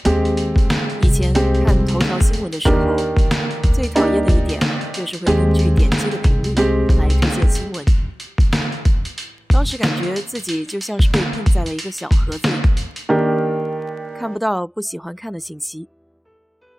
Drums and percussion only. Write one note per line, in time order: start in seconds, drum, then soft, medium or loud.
0.05 closed hi-hat medium
0.25 closed hi-hat soft
0.37 closed hi-hat medium
0.56 kick medium
0.56 closed hi-hat medium
0.70 snare loud
0.70 closed hi-hat medium
0.90 closed hi-hat soft
1.03 kick medium
1.03 closed hi-hat medium
1.23 closed hi-hat medium
1.35 closed hi-hat medium
1.55 closed hi-hat soft
1.67 kick medium
1.67 closed hi-hat medium
1.88 closed hi-hat medium
2.01 snare loud
2.01 closed hi-hat medium
2.20 kick medium
2.20 closed hi-hat soft
2.33 closed hi-hat medium
2.53 closed hi-hat medium
2.65 kick loud
2.65 closed hi-hat medium
2.98 closed hi-hat medium
3.17 kick medium
3.17 closed hi-hat medium
3.31 snare loud
3.31 closed hi-hat medium
3.51 closed hi-hat soft
3.63 kick medium
3.63 closed hi-hat medium
3.83 closed hi-hat medium
3.96 closed hi-hat medium
4.28 kick medium
4.28 closed hi-hat medium
4.49 closed hi-hat medium
4.61 snare loud
4.61 closed hi-hat medium
4.81 closed hi-hat soft
4.94 closed hi-hat medium
5.13 closed hi-hat medium
5.27 closed hi-hat medium
5.59 closed hi-hat medium
5.77 kick medium
5.77 closed hi-hat medium
5.92 snare loud
5.92 closed hi-hat medium
6.11 closed hi-hat soft
6.24 kick medium
6.24 closed hi-hat medium
6.44 closed hi-hat medium
6.57 closed hi-hat medium
6.89 kick medium
6.89 closed hi-hat medium
7.10 closed hi-hat medium
7.22 snare loud
7.22 closed hi-hat medium
7.42 kick medium
7.42 closed hi-hat soft
7.55 closed hi-hat medium
7.74 closed hi-hat medium
7.87 kick loud
7.87 closed hi-hat medium
8.20 closed hi-hat medium
8.38 kick medium
8.38 closed hi-hat medium
8.53 snare loud
8.53 closed hi-hat medium
8.72 closed hi-hat soft
8.85 kick medium
8.85 closed hi-hat medium
9.05 closed hi-hat medium
9.18 closed hi-hat medium
9.50 kick medium
9.50 closed hi-hat medium
9.71 closed hi-hat medium
9.83 snare loud
9.83 closed hi-hat medium
10.03 closed hi-hat soft
10.16 closed hi-hat medium
10.35 closed hi-hat medium
10.49 closed hi-hat medium
10.69 closed hi-hat soft
10.81 closed hi-hat medium
10.99 kick medium
10.99 closed hi-hat medium
11.14 snare loud
11.14 closed hi-hat medium
11.33 closed hi-hat soft
11.46 kick medium
11.46 closed hi-hat medium
11.66 closed hi-hat medium
11.79 closed hi-hat medium
11.98 closed hi-hat soft
12.11 kick medium
12.11 closed hi-hat medium
12.32 closed hi-hat medium
12.44 snare loud
12.44 closed hi-hat medium
12.64 kick medium
12.64 closed hi-hat soft
12.77 closed hi-hat medium
12.96 closed hi-hat medium